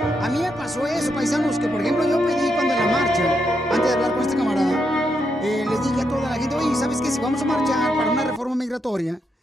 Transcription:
<<
  \new Staff \with { instrumentName = "Grand piano" } { \time 3/4 \key ees \minor \tempo 4 = 65 <bes' d'' ges''>4. f''16 ees''16 <f' bes' d''>4 | <ges' bes' ees''>8 des''16 bes'16 <ees' ges' ces''>4 <bes' ees'' ges''>4 | <aes'' ces''' ees'''>4 des'''4 <ees'' aes'' ces'''>8 bes''16 aes''16 | }
  \new Staff \with { instrumentName = "Grand piano" } { \clef bass \time 3/4 \key ees \minor <bes,,, bes,,>4 <f bes d'>4 <f bes d'>4 | <ees,, ees,>4 <ges bes>4 <ges bes ees'>4 | <ees,, ees,>4 <aes ces' ees'>4 <aes ces' ees'>4 | }
  \new Staff \with { instrumentName = "Cello" } { \time 3/4 \key ees \minor d'8 d'4. f'4~ | f'4 ees'8 des'8 ees'8 des'8 | ces'8 bes8 ces'8 des'8 ees'4 | }
>>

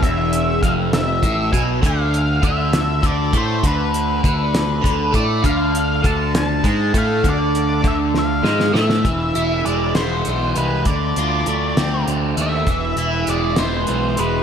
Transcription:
<<
  \new Staff \with { instrumentName = "Lead electric guitar" } { \time 6/8 \tempo 4. = 66 e''4 f''8 e''4 gis''8 | f''4 e''4 d''8 c''8 | b'2~ b'8 d''8 | f''4 a''8 a''4 f''8 |
d''4 e''8 f''4 e''8~ | e''4 d''8 c''4 b'8 | d''2 r8 e''8~ | e''4 d''8 c''4 b'8 | }
  \new Staff \with { instrumentName = "Overdriven electric guitar" } { \clef bass \time 6/8 e,4 f,4 a,8 b,8 | d4 d4 d8 a8 | d4 d4 d8 a8 | d4 d4 gis8 a8 |
d4 d4 gis8 a8 | e8 e'8 gis8 b8 e8 gis8 | d8 f'8 a8 c'8 d8 a8 | e8 e'8 gis8 b8 e8 gis8 | }
  \new Staff \with { instrumentName = "Picked electric bass" } { \clef bass \time 6/8 e,,4 f,,4 a,,8 b,,8 | d,4 d,4 d,8 a,8 | d,4 d,4 d,8 a,8 | d,4 d,4 gis,8 a,8 |
d,4 d,4 gis,8 a,8 | e,,8 e,,8 e,,8 e,,8 b,,8 c,8 | d,8 d,8 d,8 d,8 d,8 dis,8 | e,,8 e,,8 e,,8 e,,8 b,,8 e,,8 | }
  \new DrumStaff \with { instrumentName = "Drums" } \drummode { \time 6/8 <hh bd>8 hh8 <hh bd>8 <hh sn>8 <hh bd>8 <hh bd>8 | <hh bd>8 hh8 <hh bd>8 <hh sn>8 <hh bd>8 <hh bd>8 | <hh bd>8 hh8 <hh bd>8 <hh sn>8 <hh bd>8 <hh bd>8 | <hh bd>8 hh8 <hh bd>8 <hh sn>8 <hh bd>8 <hh bd>8 |
<hh bd>8 hh8 <hh bd>8 sn8 sn16 sn16 sn16 sn16 | <hh bd>8 hh8 hh8 <hh sn>8 hh8 hh8 | <hh bd>8 hh8 hh8 <hh sn>8 hh8 hh8 | <hh bd>8 hh8 hh8 <hh sn>8 hh8 hh8 | }
>>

